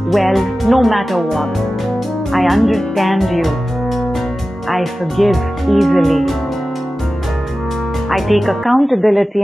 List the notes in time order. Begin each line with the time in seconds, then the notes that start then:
Already playing: G#1 G#3 C4 D#4 G4 A#4 C5
0.12 closed hi-hat
0.35 C4 G4 A#4, kick, cross-stick, closed hi-hat, shaker
0.58 D#2 D#3 A#3, kick, closed hi-hat, shaker
0.83 C4 G4 A#4, closed hi-hat, shaker
1.08 cross-stick, closed hi-hat
1.31 G#1 G3 B3 C#4, closed hi-hat, shaker
1.51 A1 A2 E4 G4, kick, closed hi-hat, shaker
1.56 A3 B4 C#5
1.79 A1 B3, cross-stick, closed hi-hat, shaker
2.02 D#4, closed hi-hat, shaker
2.25 G3 B3 C#4, kick, closed hi-hat, shaker
2.49 E2 E3, kick, cross-stick, closed hi-hat, shaker
2.73 G3 B3 C#4, closed hi-hat, shaker
2.96 A5, closed hi-hat, shaker
3.20 A1 F#3 D#4 E5, kick, closed hi-hat, shaker
3.41 B1 B2 F#4 A#4 C#5, kick, cross-stick, closed hi-hat, shaker
3.48 D#5
3.67 B1 B3, closed hi-hat, shaker
3.92 closed hi-hat
4.14 F#3 A#3 D#4, kick, cross-stick, closed hi-hat, shaker
4.39 F#2 A#3, kick, closed hi-hat, shaker
4.62 F#3 A#3 D#4, closed hi-hat, shaker
4.86 cross-stick, closed hi-hat, shaker
5.09 B1 A#3 C#4 F#4, closed hi-hat, shaker
5.30 D#2 D#3 F#4 A#4, kick, closed hi-hat
5.34 C#5 F5, shaker
5.56 D#2 C#4, cross-stick, closed hi-hat, shaker
5.81 closed hi-hat
6.04 F#3 C4 E4, kick, closed hi-hat, shaker
6.25 D2 D3 F#4 A4 C5, kick, cross-stick, closed hi-hat, shaker
6.29 C4 E5
6.52 F#3 C4 E4, closed hi-hat, shaker
6.76 closed hi-hat
6.99 D2 F3 A#3 D#4, kick, closed hi-hat, shaker
7.21 C#2 C#3 F4 G#4 A#4, kick, cross-stick, closed hi-hat, shaker
7.28 D#5
7.47 C#2 A#3, closed hi-hat, shaker
7.71 closed hi-hat, shaker
7.94 F3 A#3 D#4, kick, cross-stick, closed hi-hat, shaker
8.18 G#1 G#2 G#3, kick, closed hi-hat, shaker
8.41 F3 A#3 D#4 F4 G#4 A#4 D#5, closed hi-hat, shaker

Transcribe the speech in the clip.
well no matter what. I understand you. I forgive easily. I take accountability